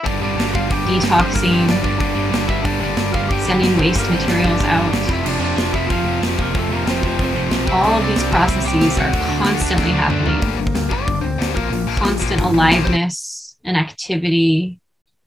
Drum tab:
CC |----------------|----------------|----------------|----------------|
HH |o---o---o---o---|o---o---o---o---|o---o---o---o---|o---o---o---o---|
SD |----o-------o---|----o-------o---|----o-------o---|----o-------o---|
T1 |----------------|----------------|----------------|----------------|
T2 |----------------|----------------|----------------|----------------|
FT |----------------|----------------|----------------|----------------|
BD |o-----o-o-----o-|o-----o-o-----o-|o-----o-o-----o-|o-----o-o-----o-|

CC |x---------------|----------------|----------------|----------------|
HH |----o---o---o---|o---o---o---o---|o---o---o---o---|o---o-----------|
SD |----o-------o---|----o-------o---|----o-------o---|----o---o-------|
T1 |----------------|----------------|----------------|----------o-----|
T2 |----------------|----------------|----------------|------------o---|
FT |----------------|----------------|----------------|--------------o-|
BD |------o-o-----o-|o-----o-o-----o-|------o-o-----o-|o-----o-o-------|

CC |----------------|----------------|
HH |o---o---o---o---|o---o---o---o---|
SD |----o-------o---|----o-------o---|
T1 |----------------|----------------|
T2 |----------------|----------------|
FT |----------------|----------------|
BD |o--o--o-o-----o-|---o--o-o-----o-|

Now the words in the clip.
detoxing, sending waste materials out all of these processes are constantly happening constant aliveness and activity,